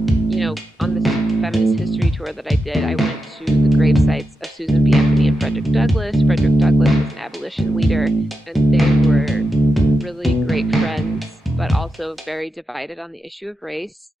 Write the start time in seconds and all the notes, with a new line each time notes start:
Already playing: A1
0.08 kick, closed hi-hat
0.33 closed hi-hat
0.57 closed hi-hat
0.81 A1, closed hi-hat
1.05 snare, closed hi-hat
1.29 closed hi-hat
1.54 A2, closed hi-hat
1.78 A1, closed hi-hat
2.02 kick, closed hi-hat
2.26 closed hi-hat
2.50 kick, closed hi-hat
2.75 E2, snare, closed hi-hat
2.99 snare, closed hi-hat
3.23 closed hi-hat
3.47 D2, closed hi-hat
3.72 closed hi-hat
3.96 kick, closed hi-hat
4.20 closed hi-hat
4.44 closed hi-hat
4.68 D2, closed hi-hat
4.93 snare, closed hi-hat
5.17 closed hi-hat
5.41 A1, closed hi-hat
5.65 D2, closed hi-hat
5.89 kick, closed hi-hat
6.13 D2, closed hi-hat
6.38 D2, kick, closed hi-hat
6.62 closed hi-hat
6.86 snare, closed hi-hat
7.10 closed hi-hat
7.34 closed hi-hat
7.59 A1, closed hi-hat
7.83 kick, closed hi-hat
8.07 closed hi-hat
8.31 closed hi-hat
8.55 D2, closed hi-hat
8.79 snare, closed hi-hat
9.04 closed hi-hat
9.28 A1, closed hi-hat
9.52 D2, closed hi-hat
9.76 D2, kick, closed hi-hat
10.01 closed hi-hat
10.25 B2, kick, closed hi-hat
10.49 A1, snare, closed hi-hat
10.73 snare, closed hi-hat
10.97 A1, closed hi-hat
11.22 closed hi-hat
11.46 E1, closed hi-hat
11.70 kick, closed hi-hat
11.94 closed hi-hat
12.18 closed hi-hat